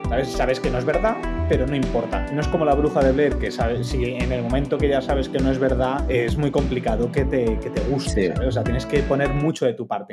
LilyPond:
<<
  \new Staff \with { instrumentName = "Clean electric guitar" } { \time 4/4 \key e \dorian \tempo 4 = 101 g'4. fis'8 e'4. d'8 | fis'4 r2. | r1 | r2 r8 e'4 fis'8 | }
  \new Staff \with { instrumentName = "Synth keys" } { \time 4/4 \key e \dorian <b e' g'>1 | <b d' fis'>1 | <b e' g'>1 | <cis' e' a'>1 | }
  \new Staff \with { instrumentName = "String machine" } { \time 4/4 \key e \dorian << { <e d' g'>1 | b1 | g1 | <a cis'>1 | } \\ { b1 | fis1 | e1~ | e1 | } >> }
  \new Staff \with { instrumentName = "Synth arpeggio sound" } { \time 4/4 \key e \dorian e8 g8 b8 d'8 e'8 e8 g8 b8 | d8 fis8 b8 d'8 d''8 d8 fis8 b8 | e8 g8 b8 d'8 e'8 e8 g8 b8 | e8 a8 cis'8 e'8 e''8 e8 a8 cis'8 | }
  \new Staff \with { instrumentName = "Analog synth bass" } { \clef bass \time 4/4 \key e \dorian e,,16 r16 e,,16 r16 e,,16 r16 e,,16 r16 e,,16 e,16 e,,16 r16 e,,16 r16 a,,16 r16 | b,,16 r16 b,,16 r16 b,,16 r16 b,,16 r16 b,,16 b,16 b,,16 r16 b,,16 r16 a,,16 r16 | b,,16 r16 b,,16 r16 b,,16 r16 b,,16 r16 b,,16 b,16 b,,16 r16 b,,16 r16 g,,16 r16 | a,,16 r16 a,,16 r16 a,,16 r16 a,,16 r16 a,,16 a,16 a,,16 r16 a,,16 r16 fis,,16 r16 | }
  \new DrumStaff \with { instrumentName = "Drums" } \drummode { \time 4/4 <hh bd>8 hh16 hh16 <hh sn>8 hh16 hh16 hh8 <hh bd>16 hh16 <hh sn>8 hh16 hh16 | <hh bd>8 hh16 hh16 <hh sn>8 hh16 hh16 <hh bd>8 hh16 hh16 <hh sn>8 hh16 hh16 | <hh bd>8 hh16 hh16 <hh sn>8 hh16 hh16 hh8 <hh bd>16 hh16 <hh sn>8 hh16 hh16 | <hh bd>8 hh16 hh16 <hh sn>8 <hh bd>16 hh16 <hh bd>8 <hh bd>16 hh16 <hh sn>8 hh16 hh16 | }
>>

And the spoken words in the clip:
¿Sabes? Sabes que no es verdad, pero no importa. No es como la bruja de Blair, que sabe, si en el momento que ya sabes que no es verdad, es muy complicado que te, que te guste, sí. ¿sabes? O sea, tienes que poner mucho de tu parte.